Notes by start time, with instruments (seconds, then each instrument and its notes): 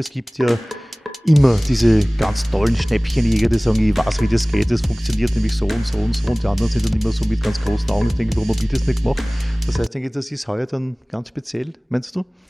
0.06 closed hi-hat
0.27 closed hi-hat
0.41 cross-stick
0.49 snare, clap, closed hi-hat
0.71 cross-stick, closed hi-hat
0.93 closed hi-hat
1.06 cross-stick
1.14 closed hi-hat
1.28 closed hi-hat
1.36 sub bass A1, kick, closed hi-hat, crash
1.58 closed hi-hat
1.62 closed hi-hat
1.65 closed hi-hat
1.80 sub bass A1, closed hi-hat, crash
2.01 closed hi-hat
2.23 sub bass A1, snare, clap, closed hi-hat, crash
2.45 closed hi-hat
2.67 closed hi-hat, crash
2.80 kick, cross-stick
2.88 closed hi-hat
3.10 sub bass A1, closed hi-hat, crash
3.32 closed hi-hat
3.36 closed hi-hat
3.39 closed hi-hat
3.45 kick
3.53 sub bass G1, closed hi-hat, crash
3.75 closed hi-hat
3.97 snare, clap, closed hi-hat, crash
4.19 sub bass A1, cross-stick, closed hi-hat
4.40 closed hi-hat, crash
4.53 cross-stick
4.62 kick, closed hi-hat
4.84 sub bass A1, kick, closed hi-hat, crash
5.06 closed hi-hat
5.10 closed hi-hat
5.13 closed hi-hat
5.27 sub bass A1, closed hi-hat, crash
5.49 closed hi-hat
5.71 sub bass A1, snare, clap, closed hi-hat, crash
5.93 closed hi-hat
6.14 closed hi-hat, crash
6.27 kick, cross-stick
6.36 closed hi-hat
6.58 sub bass A1, closed hi-hat, crash
6.80 closed hi-hat
6.84 closed hi-hat
6.87 closed hi-hat
6.93 kick
7.01 sub bass A1, closed hi-hat, crash
7.23 closed hi-hat
7.45 snare, clap, closed hi-hat, crash
7.66 cross-stick, closed hi-hat
7.88 sub bass A1, closed hi-hat, crash
8.01 cross-stick
8.10 kick, closed hi-hat
8.32 sub bass A1, kick, closed hi-hat, crash
8.53 closed hi-hat
8.58 closed hi-hat
8.61 closed hi-hat
8.75 sub bass A1, closed hi-hat, crash
8.97 closed hi-hat
9.19 sub bass A1, snare, clap, closed hi-hat, crash
9.40 closed hi-hat
9.62 closed hi-hat, crash
9.75 kick, cross-stick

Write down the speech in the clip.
Es gibt ja immer diese ganz tollen Schnäppchenjäger, die sagen, ich weiß, wie das geht, es funktioniert nämlich so und so und so und die anderen sind dann immer so mit ganz großen Augen und denken, warum habe ich das nicht gemacht? Das heißt, ich denke, das ist heuer dann ganz speziell, meinst du?